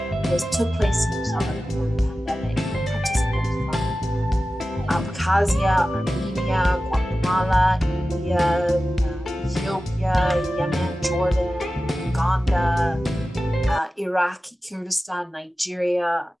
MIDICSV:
0, 0, Header, 1, 6, 480
1, 0, Start_track
1, 0, Key_signature, 0, "minor"
1, 0, Tempo, 583090
1, 673, Time_signature, 4, 2, 24, 8
1, 11350, End_track
2, 0, Start_track
2, 0, Title_t, "Lead electric guitar"
2, 0, Program_c, 0, 29
2, 0, Note_on_c, 0, 72, 78
2, 90, Note_off_c, 0, 72, 0
2, 101, Note_on_c, 0, 76, 81
2, 198, Note_off_c, 0, 76, 0
2, 212, Note_on_c, 0, 76, 70
2, 330, Note_off_c, 0, 76, 0
2, 345, Note_on_c, 0, 72, 69
2, 440, Note_off_c, 0, 72, 0
2, 447, Note_on_c, 0, 76, 82
2, 673, Note_off_c, 0, 76, 0
2, 687, Note_on_c, 0, 81, 93
2, 1146, Note_off_c, 0, 81, 0
2, 2119, Note_on_c, 0, 69, 78
2, 2244, Note_off_c, 0, 69, 0
2, 2260, Note_on_c, 0, 72, 74
2, 2361, Note_off_c, 0, 72, 0
2, 2361, Note_on_c, 0, 74, 68
2, 2485, Note_off_c, 0, 74, 0
2, 2500, Note_on_c, 0, 79, 67
2, 2598, Note_off_c, 0, 79, 0
2, 2609, Note_on_c, 0, 81, 83
2, 2729, Note_off_c, 0, 81, 0
2, 2744, Note_on_c, 0, 84, 76
2, 3073, Note_off_c, 0, 84, 0
2, 3082, Note_on_c, 0, 81, 83
2, 4009, Note_off_c, 0, 81, 0
2, 4527, Note_on_c, 0, 74, 93
2, 5045, Note_off_c, 0, 74, 0
2, 5045, Note_on_c, 0, 72, 93
2, 5219, Note_off_c, 0, 72, 0
2, 5250, Note_on_c, 0, 72, 81
2, 5370, Note_off_c, 0, 72, 0
2, 5384, Note_on_c, 0, 69, 81
2, 5713, Note_off_c, 0, 69, 0
2, 5739, Note_on_c, 0, 69, 79
2, 6192, Note_off_c, 0, 69, 0
2, 8376, Note_on_c, 0, 74, 100
2, 8862, Note_off_c, 0, 74, 0
2, 8862, Note_on_c, 0, 72, 100
2, 9063, Note_off_c, 0, 72, 0
2, 9092, Note_on_c, 0, 72, 95
2, 9210, Note_off_c, 0, 72, 0
2, 9219, Note_on_c, 0, 69, 79
2, 9549, Note_off_c, 0, 69, 0
2, 9560, Note_on_c, 0, 69, 83
2, 10021, Note_off_c, 0, 69, 0
2, 11009, Note_on_c, 0, 69, 94
2, 11127, Note_off_c, 0, 69, 0
2, 11141, Note_on_c, 0, 72, 82
2, 11251, Note_off_c, 0, 72, 0
2, 11251, Note_on_c, 0, 74, 86
2, 11350, Note_off_c, 0, 74, 0
2, 11350, End_track
3, 0, Start_track
3, 0, Title_t, "Reed electric piano"
3, 0, Program_c, 1, 4
3, 0, Note_on_c, 1, 60, 71
3, 0, Note_on_c, 1, 67, 69
3, 0, Note_on_c, 1, 71, 74
3, 170, Note_off_c, 1, 60, 0
3, 176, Note_off_c, 1, 67, 0
3, 180, Note_off_c, 1, 71, 0
3, 659, Note_on_c, 1, 60, 62
3, 664, Note_on_c, 1, 67, 63
3, 672, Note_on_c, 1, 69, 73
3, 848, Note_off_c, 1, 60, 0
3, 851, Note_off_c, 1, 67, 0
3, 855, Note_off_c, 1, 69, 0
3, 904, Note_on_c, 1, 60, 75
3, 914, Note_on_c, 1, 67, 66
3, 919, Note_on_c, 1, 71, 72
3, 1272, Note_off_c, 1, 60, 0
3, 1277, Note_off_c, 1, 67, 0
3, 1279, Note_off_c, 1, 71, 0
3, 1382, Note_on_c, 1, 60, 85
3, 1390, Note_on_c, 1, 67, 75
3, 1396, Note_on_c, 1, 71, 89
3, 2094, Note_off_c, 1, 60, 0
3, 2098, Note_off_c, 1, 67, 0
3, 2101, Note_off_c, 1, 71, 0
3, 2588, Note_on_c, 1, 60, 60
3, 2597, Note_on_c, 1, 67, 64
3, 2603, Note_on_c, 1, 71, 72
3, 2773, Note_off_c, 1, 60, 0
3, 2778, Note_off_c, 1, 67, 0
3, 2780, Note_off_c, 1, 71, 0
3, 2827, Note_on_c, 1, 60, 78
3, 2836, Note_on_c, 1, 67, 63
3, 2840, Note_on_c, 1, 71, 73
3, 3194, Note_off_c, 1, 60, 0
3, 3198, Note_off_c, 1, 67, 0
3, 3200, Note_off_c, 1, 71, 0
3, 3308, Note_on_c, 1, 60, 63
3, 3316, Note_on_c, 1, 67, 61
3, 3326, Note_on_c, 1, 71, 79
3, 4017, Note_off_c, 1, 60, 0
3, 4021, Note_off_c, 1, 67, 0
3, 4026, Note_off_c, 1, 71, 0
3, 4504, Note_on_c, 1, 60, 64
3, 4515, Note_on_c, 1, 67, 66
3, 4523, Note_on_c, 1, 72, 73
3, 4692, Note_off_c, 1, 60, 0
3, 4697, Note_off_c, 1, 67, 0
3, 4701, Note_off_c, 1, 72, 0
3, 4753, Note_on_c, 1, 60, 77
3, 4758, Note_on_c, 1, 67, 68
3, 4768, Note_on_c, 1, 71, 78
3, 5117, Note_off_c, 1, 60, 0
3, 5119, Note_off_c, 1, 67, 0
3, 5124, Note_off_c, 1, 71, 0
3, 5228, Note_on_c, 1, 60, 72
3, 5235, Note_on_c, 1, 67, 60
3, 5242, Note_on_c, 1, 71, 76
3, 5937, Note_off_c, 1, 60, 0
3, 5940, Note_off_c, 1, 67, 0
3, 5944, Note_off_c, 1, 71, 0
3, 6428, Note_on_c, 1, 64, 82
3, 6434, Note_on_c, 1, 65, 69
3, 6444, Note_on_c, 1, 72, 86
3, 6613, Note_off_c, 1, 64, 0
3, 6616, Note_off_c, 1, 65, 0
3, 6621, Note_off_c, 1, 72, 0
3, 6664, Note_on_c, 1, 64, 76
3, 6673, Note_on_c, 1, 65, 80
3, 6681, Note_on_c, 1, 72, 91
3, 7032, Note_off_c, 1, 64, 0
3, 7036, Note_off_c, 1, 65, 0
3, 7040, Note_off_c, 1, 72, 0
3, 7152, Note_on_c, 1, 64, 84
3, 7156, Note_on_c, 1, 65, 79
3, 7165, Note_on_c, 1, 72, 97
3, 7858, Note_off_c, 1, 64, 0
3, 7860, Note_off_c, 1, 65, 0
3, 7865, Note_off_c, 1, 72, 0
3, 8347, Note_on_c, 1, 64, 68
3, 8354, Note_on_c, 1, 65, 58
3, 8361, Note_on_c, 1, 72, 71
3, 8532, Note_off_c, 1, 64, 0
3, 8535, Note_off_c, 1, 65, 0
3, 8539, Note_off_c, 1, 72, 0
3, 8584, Note_on_c, 1, 64, 73
3, 8590, Note_on_c, 1, 65, 69
3, 8599, Note_on_c, 1, 72, 81
3, 8951, Note_off_c, 1, 64, 0
3, 8954, Note_off_c, 1, 65, 0
3, 8958, Note_off_c, 1, 72, 0
3, 9067, Note_on_c, 1, 64, 73
3, 9074, Note_on_c, 1, 65, 64
3, 9079, Note_on_c, 1, 72, 81
3, 9775, Note_off_c, 1, 64, 0
3, 9779, Note_off_c, 1, 65, 0
3, 9781, Note_off_c, 1, 72, 0
3, 10262, Note_on_c, 1, 60, 85
3, 10271, Note_on_c, 1, 67, 64
3, 10278, Note_on_c, 1, 71, 82
3, 10449, Note_off_c, 1, 60, 0
3, 10453, Note_off_c, 1, 67, 0
3, 10457, Note_off_c, 1, 71, 0
3, 10503, Note_on_c, 1, 60, 76
3, 10511, Note_on_c, 1, 67, 82
3, 10519, Note_on_c, 1, 71, 97
3, 10870, Note_off_c, 1, 60, 0
3, 10874, Note_off_c, 1, 67, 0
3, 10878, Note_off_c, 1, 71, 0
3, 10984, Note_on_c, 1, 60, 73
3, 10991, Note_on_c, 1, 67, 68
3, 10997, Note_on_c, 1, 71, 78
3, 11350, Note_off_c, 1, 60, 0
3, 11350, Note_off_c, 1, 67, 0
3, 11350, Note_off_c, 1, 71, 0
3, 11350, End_track
4, 0, Start_track
4, 0, Title_t, "Clean electric guitar"
4, 0, Program_c, 2, 27
4, 0, Note_on_c, 2, 55, 47
4, 0, Note_on_c, 2, 60, 40
4, 0, Note_on_c, 2, 64, 41
4, 105, Note_off_c, 2, 64, 0
4, 110, Note_off_c, 2, 60, 0
4, 114, Note_off_c, 2, 55, 0
4, 192, Note_on_c, 2, 45, 83
4, 197, Note_on_c, 2, 55, 77
4, 201, Note_on_c, 2, 60, 89
4, 202, Note_on_c, 2, 64, 81
4, 345, Note_off_c, 2, 45, 0
4, 348, Note_off_c, 2, 55, 0
4, 350, Note_off_c, 2, 60, 0
4, 351, Note_off_c, 2, 64, 0
4, 1153, Note_on_c, 2, 45, 66
4, 1158, Note_on_c, 2, 55, 77
4, 1160, Note_on_c, 2, 60, 83
4, 1166, Note_on_c, 2, 64, 83
4, 1306, Note_off_c, 2, 45, 0
4, 1309, Note_off_c, 2, 55, 0
4, 1310, Note_off_c, 2, 60, 0
4, 1313, Note_off_c, 2, 64, 0
4, 1874, Note_on_c, 2, 64, 53
4, 1881, Note_on_c, 2, 60, 47
4, 1887, Note_on_c, 2, 55, 50
4, 2027, Note_off_c, 2, 64, 0
4, 2030, Note_off_c, 2, 60, 0
4, 2033, Note_off_c, 2, 55, 0
4, 2110, Note_on_c, 2, 45, 83
4, 2114, Note_on_c, 2, 55, 81
4, 2115, Note_on_c, 2, 60, 86
4, 2119, Note_on_c, 2, 64, 84
4, 2265, Note_off_c, 2, 45, 0
4, 2267, Note_off_c, 2, 55, 0
4, 2267, Note_off_c, 2, 60, 0
4, 2269, Note_off_c, 2, 64, 0
4, 3069, Note_on_c, 2, 45, 63
4, 3074, Note_on_c, 2, 55, 71
4, 3078, Note_on_c, 2, 60, 81
4, 3080, Note_on_c, 2, 64, 82
4, 3224, Note_off_c, 2, 45, 0
4, 3227, Note_off_c, 2, 55, 0
4, 3229, Note_off_c, 2, 60, 0
4, 3230, Note_off_c, 2, 64, 0
4, 3789, Note_on_c, 2, 64, 57
4, 3798, Note_on_c, 2, 60, 59
4, 3805, Note_on_c, 2, 55, 40
4, 3944, Note_off_c, 2, 64, 0
4, 3949, Note_off_c, 2, 60, 0
4, 3953, Note_off_c, 2, 55, 0
4, 4034, Note_on_c, 2, 45, 80
4, 4037, Note_on_c, 2, 55, 84
4, 4038, Note_on_c, 2, 60, 89
4, 4043, Note_on_c, 2, 64, 87
4, 4187, Note_off_c, 2, 45, 0
4, 4189, Note_off_c, 2, 55, 0
4, 4189, Note_off_c, 2, 60, 0
4, 4191, Note_off_c, 2, 64, 0
4, 4995, Note_on_c, 2, 45, 79
4, 4996, Note_on_c, 2, 55, 65
4, 5000, Note_on_c, 2, 60, 75
4, 5003, Note_on_c, 2, 64, 76
4, 5147, Note_off_c, 2, 45, 0
4, 5148, Note_off_c, 2, 55, 0
4, 5150, Note_off_c, 2, 60, 0
4, 5152, Note_off_c, 2, 64, 0
4, 5707, Note_on_c, 2, 64, 52
4, 5714, Note_on_c, 2, 60, 50
4, 5721, Note_on_c, 2, 55, 40
4, 5864, Note_off_c, 2, 64, 0
4, 5867, Note_off_c, 2, 60, 0
4, 5871, Note_off_c, 2, 55, 0
4, 5951, Note_on_c, 2, 45, 80
4, 5957, Note_on_c, 2, 55, 77
4, 5958, Note_on_c, 2, 60, 90
4, 5961, Note_on_c, 2, 64, 84
4, 6105, Note_off_c, 2, 45, 0
4, 6108, Note_off_c, 2, 55, 0
4, 6109, Note_off_c, 2, 60, 0
4, 6111, Note_off_c, 2, 64, 0
4, 6430, Note_on_c, 2, 50, 63
4, 6435, Note_on_c, 2, 60, 70
4, 6437, Note_on_c, 2, 65, 76
4, 6443, Note_on_c, 2, 69, 69
4, 6585, Note_off_c, 2, 50, 0
4, 6588, Note_off_c, 2, 60, 0
4, 6588, Note_off_c, 2, 65, 0
4, 6591, Note_off_c, 2, 69, 0
4, 6912, Note_on_c, 2, 50, 90
4, 6915, Note_on_c, 2, 60, 86
4, 6919, Note_on_c, 2, 65, 81
4, 6923, Note_on_c, 2, 69, 89
4, 7066, Note_off_c, 2, 50, 0
4, 7067, Note_off_c, 2, 60, 0
4, 7069, Note_off_c, 2, 65, 0
4, 7072, Note_off_c, 2, 69, 0
4, 7624, Note_on_c, 2, 69, 55
4, 7634, Note_on_c, 2, 65, 58
4, 7640, Note_on_c, 2, 60, 52
4, 7782, Note_off_c, 2, 69, 0
4, 7786, Note_off_c, 2, 65, 0
4, 7790, Note_off_c, 2, 60, 0
4, 7863, Note_on_c, 2, 50, 98
4, 7868, Note_on_c, 2, 60, 97
4, 7872, Note_on_c, 2, 65, 96
4, 7875, Note_on_c, 2, 69, 99
4, 8021, Note_off_c, 2, 50, 0
4, 8023, Note_off_c, 2, 60, 0
4, 8025, Note_off_c, 2, 65, 0
4, 8027, Note_off_c, 2, 69, 0
4, 8827, Note_on_c, 2, 50, 71
4, 8830, Note_on_c, 2, 60, 78
4, 8835, Note_on_c, 2, 69, 80
4, 8836, Note_on_c, 2, 65, 79
4, 8983, Note_off_c, 2, 50, 0
4, 8984, Note_off_c, 2, 60, 0
4, 8987, Note_off_c, 2, 65, 0
4, 8987, Note_off_c, 2, 69, 0
4, 9551, Note_on_c, 2, 69, 57
4, 9558, Note_on_c, 2, 65, 48
4, 9568, Note_on_c, 2, 60, 42
4, 9705, Note_off_c, 2, 69, 0
4, 9708, Note_off_c, 2, 65, 0
4, 9713, Note_off_c, 2, 60, 0
4, 9785, Note_on_c, 2, 50, 89
4, 9791, Note_on_c, 2, 60, 86
4, 9796, Note_on_c, 2, 65, 85
4, 9799, Note_on_c, 2, 69, 97
4, 9941, Note_off_c, 2, 50, 0
4, 9944, Note_off_c, 2, 60, 0
4, 9947, Note_off_c, 2, 65, 0
4, 9948, Note_off_c, 2, 69, 0
4, 10273, Note_on_c, 2, 45, 72
4, 10277, Note_on_c, 2, 55, 84
4, 10283, Note_on_c, 2, 60, 76
4, 10283, Note_on_c, 2, 64, 88
4, 10425, Note_off_c, 2, 45, 0
4, 10427, Note_off_c, 2, 55, 0
4, 10430, Note_off_c, 2, 60, 0
4, 10430, Note_off_c, 2, 64, 0
4, 10751, Note_on_c, 2, 45, 89
4, 10753, Note_on_c, 2, 55, 76
4, 10756, Note_on_c, 2, 60, 87
4, 10762, Note_on_c, 2, 64, 86
4, 10904, Note_off_c, 2, 45, 0
4, 10905, Note_off_c, 2, 55, 0
4, 10907, Note_off_c, 2, 60, 0
4, 10909, Note_off_c, 2, 64, 0
4, 11350, End_track
5, 0, Start_track
5, 0, Title_t, "Fingered electric bass"
5, 0, Program_c, 3, 33
5, 90, Note_on_c, 3, 31, 79
5, 270, Note_off_c, 3, 31, 0
5, 433, Note_on_c, 3, 40, 74
5, 615, Note_off_c, 3, 40, 0
5, 677, Note_on_c, 3, 33, 96
5, 858, Note_off_c, 3, 33, 0
5, 1040, Note_on_c, 3, 45, 73
5, 1124, Note_off_c, 3, 45, 0
5, 1147, Note_on_c, 3, 36, 90
5, 1249, Note_off_c, 3, 36, 0
5, 1389, Note_on_c, 3, 33, 74
5, 1573, Note_off_c, 3, 33, 0
5, 2002, Note_on_c, 3, 33, 92
5, 2085, Note_off_c, 3, 33, 0
5, 2244, Note_on_c, 3, 31, 87
5, 2509, Note_off_c, 3, 31, 0
5, 2594, Note_on_c, 3, 33, 88
5, 2877, Note_off_c, 3, 33, 0
5, 2961, Note_on_c, 3, 36, 76
5, 3045, Note_off_c, 3, 36, 0
5, 3069, Note_on_c, 3, 33, 84
5, 3171, Note_off_c, 3, 33, 0
5, 3308, Note_on_c, 3, 33, 81
5, 3492, Note_off_c, 3, 33, 0
5, 3923, Note_on_c, 3, 31, 71
5, 4106, Note_off_c, 3, 31, 0
5, 4273, Note_on_c, 3, 40, 78
5, 4456, Note_off_c, 3, 40, 0
5, 4514, Note_on_c, 3, 33, 100
5, 4696, Note_off_c, 3, 33, 0
5, 4893, Note_on_c, 3, 45, 65
5, 4972, Note_off_c, 3, 45, 0
5, 4997, Note_on_c, 3, 36, 75
5, 5096, Note_off_c, 3, 36, 0
5, 5235, Note_on_c, 3, 33, 71
5, 5417, Note_off_c, 3, 33, 0
5, 5850, Note_on_c, 3, 33, 89
5, 5931, Note_off_c, 3, 33, 0
5, 6089, Note_on_c, 3, 33, 80
5, 6352, Note_off_c, 3, 33, 0
5, 6433, Note_on_c, 3, 38, 86
5, 6715, Note_off_c, 3, 38, 0
5, 6804, Note_on_c, 3, 41, 82
5, 6887, Note_off_c, 3, 41, 0
5, 6909, Note_on_c, 3, 38, 82
5, 7011, Note_off_c, 3, 38, 0
5, 7152, Note_on_c, 3, 38, 90
5, 7335, Note_off_c, 3, 38, 0
5, 7768, Note_on_c, 3, 36, 82
5, 7949, Note_off_c, 3, 36, 0
5, 8116, Note_on_c, 3, 33, 88
5, 8297, Note_off_c, 3, 33, 0
5, 8353, Note_on_c, 3, 38, 92
5, 8535, Note_off_c, 3, 38, 0
5, 8721, Note_on_c, 3, 50, 69
5, 8804, Note_off_c, 3, 50, 0
5, 8828, Note_on_c, 3, 41, 87
5, 8930, Note_off_c, 3, 41, 0
5, 9075, Note_on_c, 3, 38, 80
5, 9256, Note_off_c, 3, 38, 0
5, 9681, Note_on_c, 3, 38, 81
5, 9764, Note_off_c, 3, 38, 0
5, 9927, Note_on_c, 3, 35, 93
5, 10190, Note_off_c, 3, 35, 0
5, 10274, Note_on_c, 3, 33, 95
5, 10555, Note_off_c, 3, 33, 0
5, 10646, Note_on_c, 3, 36, 66
5, 10727, Note_off_c, 3, 36, 0
5, 10752, Note_on_c, 3, 33, 85
5, 10851, Note_off_c, 3, 33, 0
5, 10991, Note_on_c, 3, 33, 84
5, 11173, Note_off_c, 3, 33, 0
5, 11350, End_track
6, 0, Start_track
6, 0, Title_t, "Drums"
6, 199, Note_on_c, 9, 42, 83
6, 199, Note_on_c, 9, 54, 98
6, 202, Note_on_c, 9, 38, 107
6, 281, Note_off_c, 9, 42, 0
6, 281, Note_off_c, 9, 54, 0
6, 285, Note_off_c, 9, 38, 0
6, 438, Note_on_c, 9, 42, 58
6, 520, Note_off_c, 9, 42, 0
6, 673, Note_on_c, 9, 42, 72
6, 676, Note_on_c, 9, 36, 113
6, 755, Note_off_c, 9, 42, 0
6, 759, Note_off_c, 9, 36, 0
6, 922, Note_on_c, 9, 42, 65
6, 1004, Note_off_c, 9, 42, 0
6, 1154, Note_on_c, 9, 42, 74
6, 1154, Note_on_c, 9, 54, 107
6, 1158, Note_on_c, 9, 38, 99
6, 1237, Note_off_c, 9, 42, 0
6, 1237, Note_off_c, 9, 54, 0
6, 1240, Note_off_c, 9, 38, 0
6, 1400, Note_on_c, 9, 42, 57
6, 1482, Note_off_c, 9, 42, 0
6, 1636, Note_on_c, 9, 36, 82
6, 1636, Note_on_c, 9, 42, 70
6, 1718, Note_off_c, 9, 36, 0
6, 1719, Note_off_c, 9, 42, 0
6, 1879, Note_on_c, 9, 42, 53
6, 1961, Note_off_c, 9, 42, 0
6, 2118, Note_on_c, 9, 42, 70
6, 2118, Note_on_c, 9, 54, 113
6, 2122, Note_on_c, 9, 38, 108
6, 2201, Note_off_c, 9, 42, 0
6, 2201, Note_off_c, 9, 54, 0
6, 2204, Note_off_c, 9, 38, 0
6, 2357, Note_on_c, 9, 42, 59
6, 2439, Note_off_c, 9, 42, 0
6, 2590, Note_on_c, 9, 42, 79
6, 2594, Note_on_c, 9, 36, 99
6, 2673, Note_off_c, 9, 42, 0
6, 2676, Note_off_c, 9, 36, 0
6, 2836, Note_on_c, 9, 42, 58
6, 2918, Note_off_c, 9, 42, 0
6, 3068, Note_on_c, 9, 42, 77
6, 3068, Note_on_c, 9, 54, 113
6, 3071, Note_on_c, 9, 38, 96
6, 3150, Note_off_c, 9, 42, 0
6, 3150, Note_off_c, 9, 54, 0
6, 3154, Note_off_c, 9, 38, 0
6, 3316, Note_on_c, 9, 42, 63
6, 3398, Note_off_c, 9, 42, 0
6, 3556, Note_on_c, 9, 36, 77
6, 3559, Note_on_c, 9, 42, 87
6, 3638, Note_off_c, 9, 36, 0
6, 3642, Note_off_c, 9, 42, 0
6, 3793, Note_on_c, 9, 42, 62
6, 3876, Note_off_c, 9, 42, 0
6, 4039, Note_on_c, 9, 42, 88
6, 4039, Note_on_c, 9, 54, 110
6, 4042, Note_on_c, 9, 38, 115
6, 4121, Note_off_c, 9, 42, 0
6, 4121, Note_off_c, 9, 54, 0
6, 4125, Note_off_c, 9, 38, 0
6, 4280, Note_on_c, 9, 42, 69
6, 4363, Note_off_c, 9, 42, 0
6, 4515, Note_on_c, 9, 36, 100
6, 4516, Note_on_c, 9, 42, 80
6, 4598, Note_off_c, 9, 36, 0
6, 4598, Note_off_c, 9, 42, 0
6, 4753, Note_on_c, 9, 42, 55
6, 4835, Note_off_c, 9, 42, 0
6, 4996, Note_on_c, 9, 42, 78
6, 4996, Note_on_c, 9, 54, 98
6, 4999, Note_on_c, 9, 38, 109
6, 5078, Note_off_c, 9, 42, 0
6, 5078, Note_off_c, 9, 54, 0
6, 5081, Note_off_c, 9, 38, 0
6, 5231, Note_on_c, 9, 42, 55
6, 5313, Note_off_c, 9, 42, 0
6, 5473, Note_on_c, 9, 42, 85
6, 5476, Note_on_c, 9, 36, 86
6, 5555, Note_off_c, 9, 42, 0
6, 5558, Note_off_c, 9, 36, 0
6, 5716, Note_on_c, 9, 36, 67
6, 5716, Note_on_c, 9, 42, 47
6, 5798, Note_off_c, 9, 36, 0
6, 5798, Note_off_c, 9, 42, 0
6, 5958, Note_on_c, 9, 42, 79
6, 5958, Note_on_c, 9, 54, 101
6, 5961, Note_on_c, 9, 38, 96
6, 6040, Note_off_c, 9, 42, 0
6, 6040, Note_off_c, 9, 54, 0
6, 6043, Note_off_c, 9, 38, 0
6, 6196, Note_on_c, 9, 36, 83
6, 6200, Note_on_c, 9, 42, 59
6, 6278, Note_off_c, 9, 36, 0
6, 6283, Note_off_c, 9, 42, 0
6, 6430, Note_on_c, 9, 42, 76
6, 6434, Note_on_c, 9, 36, 110
6, 6513, Note_off_c, 9, 42, 0
6, 6516, Note_off_c, 9, 36, 0
6, 6671, Note_on_c, 9, 42, 59
6, 6754, Note_off_c, 9, 42, 0
6, 6908, Note_on_c, 9, 42, 80
6, 6908, Note_on_c, 9, 54, 96
6, 6911, Note_on_c, 9, 38, 104
6, 6990, Note_off_c, 9, 42, 0
6, 6990, Note_off_c, 9, 54, 0
6, 6994, Note_off_c, 9, 38, 0
6, 7151, Note_on_c, 9, 42, 65
6, 7233, Note_off_c, 9, 42, 0
6, 7392, Note_on_c, 9, 42, 85
6, 7393, Note_on_c, 9, 36, 90
6, 7474, Note_off_c, 9, 42, 0
6, 7475, Note_off_c, 9, 36, 0
6, 7638, Note_on_c, 9, 42, 57
6, 7720, Note_off_c, 9, 42, 0
6, 7873, Note_on_c, 9, 42, 91
6, 7873, Note_on_c, 9, 54, 100
6, 7876, Note_on_c, 9, 38, 100
6, 7955, Note_off_c, 9, 42, 0
6, 7955, Note_off_c, 9, 54, 0
6, 7959, Note_off_c, 9, 38, 0
6, 8118, Note_on_c, 9, 42, 58
6, 8200, Note_off_c, 9, 42, 0
6, 8354, Note_on_c, 9, 36, 97
6, 8354, Note_on_c, 9, 42, 81
6, 8436, Note_off_c, 9, 36, 0
6, 8436, Note_off_c, 9, 42, 0
6, 8595, Note_on_c, 9, 42, 67
6, 8678, Note_off_c, 9, 42, 0
6, 8836, Note_on_c, 9, 42, 82
6, 8836, Note_on_c, 9, 54, 101
6, 8839, Note_on_c, 9, 38, 102
6, 8918, Note_off_c, 9, 42, 0
6, 8918, Note_off_c, 9, 54, 0
6, 8921, Note_off_c, 9, 38, 0
6, 9076, Note_on_c, 9, 42, 70
6, 9159, Note_off_c, 9, 42, 0
6, 9314, Note_on_c, 9, 36, 84
6, 9319, Note_on_c, 9, 42, 79
6, 9397, Note_off_c, 9, 36, 0
6, 9401, Note_off_c, 9, 42, 0
6, 9555, Note_on_c, 9, 42, 53
6, 9638, Note_off_c, 9, 42, 0
6, 9787, Note_on_c, 9, 42, 77
6, 9787, Note_on_c, 9, 54, 114
6, 9791, Note_on_c, 9, 38, 114
6, 9870, Note_off_c, 9, 42, 0
6, 9870, Note_off_c, 9, 54, 0
6, 9873, Note_off_c, 9, 38, 0
6, 10027, Note_on_c, 9, 42, 54
6, 10109, Note_off_c, 9, 42, 0
6, 10266, Note_on_c, 9, 42, 74
6, 10271, Note_on_c, 9, 36, 107
6, 10349, Note_off_c, 9, 42, 0
6, 10353, Note_off_c, 9, 36, 0
6, 10511, Note_on_c, 9, 42, 60
6, 10594, Note_off_c, 9, 42, 0
6, 10746, Note_on_c, 9, 42, 66
6, 10746, Note_on_c, 9, 54, 102
6, 10749, Note_on_c, 9, 38, 110
6, 10828, Note_off_c, 9, 42, 0
6, 10828, Note_off_c, 9, 54, 0
6, 10831, Note_off_c, 9, 38, 0
6, 10987, Note_on_c, 9, 42, 64
6, 11069, Note_off_c, 9, 42, 0
6, 11223, Note_on_c, 9, 42, 73
6, 11229, Note_on_c, 9, 36, 77
6, 11306, Note_off_c, 9, 42, 0
6, 11311, Note_off_c, 9, 36, 0
6, 11350, End_track
0, 0, End_of_file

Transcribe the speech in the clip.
was took place in Uppsala before the pandemic had participants from Abkhazia, Armenia, Guatemala, India, uh, Ethiopia, Yemen, Jordan, Uganda, uh, Iraq, Kurdistan, Nigeria.